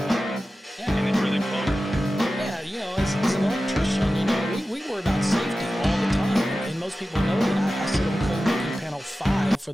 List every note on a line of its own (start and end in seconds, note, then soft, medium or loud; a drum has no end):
0.08 0.34 C3 medium
0.08 0.34 G3 loud
0.08 0.34 C4 loud
0.08 snare loud
0.08 open hi-hat medium
0.08 tambourine medium
0.36 open hi-hat medium
0.36 tambourine medium
0.50 tambourine soft
0.63 open hi-hat medium
0.87 1.39 G2 medium
0.87 1.39 D3 loud
0.87 1.40 G3 loud
0.87 kick medium
0.87 open hi-hat medium
0.87 tambourine medium
1.02 tambourine soft
1.13 snare loud
1.13 open hi-hat medium
1.13 tambourine medium
1.28 tambourine soft
1.40 1.66 C3 medium
1.40 1.66 G3 loud
1.40 1.67 C4 loud
1.40 open hi-hat medium
1.40 tambourine medium
1.54 snare soft
1.54 tambourine soft
1.66 2.18 G2 loud
1.66 2.18 D3 loud
1.66 2.18 G3 loud
1.66 kick loud
1.66 open hi-hat medium
1.66 tambourine soft
1.79 tambourine soft
1.93 kick medium
1.93 open hi-hat medium
2.05 tambourine medium
2.18 2.44 C3 loud
2.18 2.45 G3 loud
2.18 2.45 C4 loud
2.18 snare loud
2.18 open hi-hat medium
2.18 tambourine medium
2.45 open hi-hat medium
2.45 tambourine medium
2.59 tambourine soft
2.73 open hi-hat medium
2.97 3.49 G2 medium
2.97 3.49 D3 medium
2.97 3.49 G3 loud
2.97 kick medium
2.97 open hi-hat medium
2.97 tambourine medium
3.12 tambourine soft
3.23 snare loud
3.23 open hi-hat medium
3.23 tambourine loud
3.50 3.75 C3 medium
3.50 3.75 G3 loud
3.50 3.76 C4 loud
3.50 open hi-hat medium
3.50 tambourine medium
3.65 tambourine soft
3.76 4.28 G2 medium
3.76 4.26 D3 loud
3.76 4.26 G3 loud
3.76 kick loud
3.76 open hi-hat medium
3.76 tambourine soft
4.01 kick medium
4.01 open hi-hat medium
4.01 tambourine soft
4.15 tambourine medium
4.27 4.53 C3 loud
4.27 4.53 G3 loud
4.27 4.54 C4 loud
4.27 snare loud
4.27 open hi-hat medium
4.27 tambourine medium
4.41 tambourine soft
4.53 open hi-hat medium
4.53 tambourine medium
4.79 open hi-hat medium
4.79 tambourine soft
4.93 tambourine soft
5.05 5.32 G2 medium
5.05 5.32 D3 loud
5.05 5.32 G3 loud
5.05 kick medium
5.05 open hi-hat medium
5.05 tambourine medium
5.19 tambourine soft
5.31 5.84 A#2 loud
5.31 5.84 F3 loud
5.31 5.85 A#3 loud
5.31 snare loud
5.31 open hi-hat medium
5.31 tambourine medium
5.44 tambourine soft
5.57 open hi-hat medium
5.57 tambourine medium
5.70 snare soft
5.70 tambourine soft
5.83 6.36 G2 loud
5.83 6.37 D3 loud
5.83 6.37 G3 loud
5.83 kick loud
5.83 crash loud
5.83 tambourine soft
5.97 snare soft
5.97 tambourine soft
6.09 kick medium
6.09 open hi-hat medium
6.23 tambourine medium
6.35 6.63 C3 medium
6.35 6.64 G3 medium
6.35 6.64 C4 loud
6.35 snare loud
6.35 open hi-hat medium
6.35 tambourine loud
6.63 open hi-hat medium
6.63 tambourine medium
6.77 tambourine soft
6.88 open hi-hat medium
7.15 7.68 G2 medium
7.15 7.67 D3 medium
7.15 7.67 G3 loud
7.15 kick medium
7.15 open hi-hat medium
7.15 tambourine medium
7.28 tambourine soft
7.41 snare loud
7.41 open hi-hat medium
7.41 tambourine loud
7.54 tambourine soft
7.67 7.94 C3 medium
7.67 7.94 G3 loud
7.67 7.94 C4 loud
7.67 open hi-hat medium
7.67 tambourine medium
7.80 snare soft
7.80 tambourine soft
7.92 8.46 G2 loud
7.92 8.46 D3 loud
7.92 kick loud
7.92 open hi-hat medium
7.92 tambourine soft
7.97 8.47 G3 loud
8.08 tambourine soft
8.20 kick medium
8.20 open hi-hat medium
8.33 tambourine medium
8.46 8.72 C3 loud
8.46 8.73 G3 loud
8.46 8.73 C4 loud
8.46 snare loud
8.46 open hi-hat medium
8.46 tambourine medium
8.72 open hi-hat medium
8.72 tambourine medium
8.85 tambourine soft
8.99 open hi-hat medium
9.25 9.55 G2 loud
9.25 9.55 D3 loud
9.25 9.55 G3 loud
9.25 kick medium
9.25 open hi-hat medium
9.25 tambourine medium
9.51 snare loud
9.51 open hi-hat medium
9.51 tambourine loud